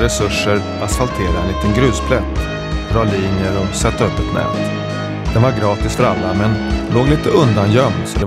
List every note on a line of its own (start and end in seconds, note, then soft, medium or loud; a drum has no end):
0.00 0.36 C#2 medium
0.00 0.18 C#3 medium
0.00 0.21 G#3 medium
0.00 2.32 C#4 medium
0.00 0.22 D#4 medium
0.00 5.22 G#4 medium
0.00 0.21 D#5 medium
0.00 kick medium
0.04 0.19 E3 soft
0.19 0.90 C#3 medium
0.19 0.76 E3 medium
0.19 0.74 G#3 medium
0.19 0.72 D#4 medium
0.19 0.88 E5 medium
0.19 snare medium
0.19 closed hi-hat medium
0.36 0.98 F#2 medium
0.55 closed hi-hat soft
0.73 0.91 E3 medium
0.73 0.93 G#3 medium
0.73 0.94 D#4 medium
0.91 1.26 C#3 medium
0.91 1.11 E3 medium
0.91 1.10 G#3 medium
0.91 1.08 D#4 medium
0.91 1.09 C#5 medium
0.91 kick medium
0.91 closed hi-hat medium
1.09 1.25 C#2 medium
1.09 1.28 E3 medium
1.09 1.29 G#3 medium
1.09 1.30 D#4 medium
1.09 1.65 C5 medium
1.28 2.36 C#2 medium
1.28 1.61 C#3 medium
1.28 1.48 E3 medium
1.28 1.47 G#3 medium
1.28 1.45 D#4 medium
1.28 kick medium
1.28 closed hi-hat medium
1.46 1.63 E3 medium
1.46 1.64 G#3 medium
1.46 1.65 D#4 medium
1.63 1.99 C#3 medium
1.63 2.00 E3 medium
1.63 2.01 G#3 medium
1.63 2.02 D#4 medium
1.63 2.01 C#5 medium
1.63 snare medium
1.63 closed hi-hat medium
2.00 2.34 C#3 medium
2.00 2.20 E3 medium
2.00 2.18 G#3 medium
2.00 2.16 D#4 medium
2.00 2.15 C5 medium
2.00 closed hi-hat medium
2.17 2.35 E3 medium
2.17 2.35 G#3 medium
2.17 2.33 D#4 medium
2.35 2.67 G#1 medium
2.35 3.08 G#2 medium
2.35 5.23 D#3 medium
2.35 2.71 D#3 medium
2.35 2.72 G#3 medium
2.35 2.74 C4 medium
2.35 3.11 D#5 medium
2.35 5.23 C6 medium
2.35 kick medium
2.35 closed hi-hat medium
2.40 2.75 D#4 medium
2.71 3.08 D#3 medium
2.71 2.93 G#3 medium
2.71 2.92 C4 medium
2.71 kick medium
2.71 closed hi-hat medium
2.76 2.90 D#4 medium
2.90 3.27 G#1 medium
2.90 3.09 G#3 medium
2.90 3.11 C4 medium
2.90 3.11 D#4 medium
2.90 kick medium
3.08 3.99 G#2 medium
3.08 3.79 D#3 medium
3.08 3.65 G#3 loud
3.08 3.78 E5 medium
3.08 snare medium
3.08 closed hi-hat medium
3.12 3.64 C4 medium
3.12 3.62 D#4 medium
3.27 3.88 C2 medium
3.44 closed hi-hat soft
3.63 3.81 G#3 medium
3.63 3.82 C4 medium
3.63 3.83 D#4 medium
3.80 4.15 D#3 medium
3.80 4.01 G#3 medium
3.80 3.99 C4 medium
3.80 3.98 D#4 medium
3.80 kick loud
3.80 closed hi-hat medium
3.86 4.02 D#5 medium
3.99 4.14 G#1 medium
3.99 4.17 G#3 soft
3.99 4.17 C4 medium
3.99 4.19 D#4 medium
3.99 4.56 C#5 medium
4.16 5.26 G#1 medium
4.16 4.53 D#3 medium
4.16 4.37 G#3 medium
4.16 4.35 C4 medium
4.16 4.33 D#4 medium
4.16 kick medium
4.16 closed hi-hat medium
4.35 4.53 G#3 soft
4.35 4.54 C4 medium
4.35 4.55 D#4 medium
4.53 5.23 G#2 medium
4.53 4.88 D#3 medium
4.53 4.89 G#3 medium
4.53 4.91 C4 medium
4.53 4.92 D#4 medium
4.53 5.05 D#5 medium
4.53 snare medium
4.53 closed hi-hat medium
4.89 5.23 D#3 medium
4.89 5.10 G#3 medium
4.89 5.08 C4 medium
4.89 5.07 D#4 medium
4.89 closed hi-hat soft
5.08 5.25 G#3 soft
5.08 5.24 C4 medium
5.08 5.24 D#4 medium
5.25 5.57 A1 medium
5.25 5.98 A2 medium
5.25 5.63 E3 medium
5.25 5.64 A3 medium
5.25 5.65 C#4 medium
5.25 8.22 E4 medium
5.25 8.22 A4 medium
5.25 8.22 C#5 medium
5.25 5.96 E5 medium
5.25 kick loud
5.25 closed hi-hat medium
5.30 5.66 E4 medium
5.62 5.99 E3 medium
5.62 5.84 A3 medium
5.62 5.82 C#4 medium
5.62 5.80 E4 medium
5.62 closed hi-hat soft
5.80 6.17 A1 medium
5.80 6.00 A3 medium
5.80 6.01 C#4 medium
5.80 6.01 E4 medium
5.80 kick medium
5.98 7.41 A2 medium
5.98 6.70 E3 medium
5.98 6.56 A3 medium
5.98 6.54 C#4 medium
5.98 6.52 E4 medium
5.98 6.74 F#5 medium
5.98 snare loud
5.98 closed hi-hat medium
6.17 6.78 C#2 medium
6.35 closed hi-hat soft
6.53 6.71 A3 medium
6.53 6.72 C#4 medium
6.53 6.73 E4 medium
6.53 snare soft
6.70 7.05 E3 medium
6.70 6.91 A3 medium
6.70 6.89 C#4 medium
6.70 6.87 E4 medium
6.70 6.79 E5 medium
6.70 kick loud
6.70 closed hi-hat medium
6.87 7.04 A1 medium
6.87 7.06 A3 medium
6.87 7.08 C#4 soft
6.87 7.08 E4 medium
6.92 7.46 D#5 medium
7.05 7.99 A1 medium
7.05 7.42 E3 medium
7.05 7.27 A3 medium
7.05 7.26 C#4 medium
7.05 7.24 E4 medium
7.05 kick medium
7.05 closed hi-hat soft
7.24 7.43 A3 medium
7.24 7.44 C#4 medium
7.24 7.45 E4 medium
7.42 8.14 A2 medium
7.42 7.77 E3 medium
7.42 7.79 A3 medium
7.42 7.80 C#4 medium
7.42 7.81 E4 medium
7.42 snare medium
7.42 closed hi-hat medium
7.46 7.82 E5 medium
7.78 8.14 E3 medium
7.78 7.98 A3 medium
7.78 7.96 C#4 medium
7.78 7.95 E4 medium
7.78 closed hi-hat medium
7.82 7.95 D#5 medium
7.96 8.15 A3 soft
7.96 8.16 C#4 medium
7.96 8.17 E4 medium
8.14 8.22 A1 medium
8.14 8.22 A2 medium
8.14 8.22 E3 medium
8.14 8.22 A3 medium
8.14 8.22 C#4 medium
8.14 8.22 E4 medium
8.14 kick medium
8.14 closed hi-hat medium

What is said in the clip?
resurser asfaltera en liten grusplätt, dra linjer och sätta upp ett nät. Den var gratis för alla men låg lite undangömd så det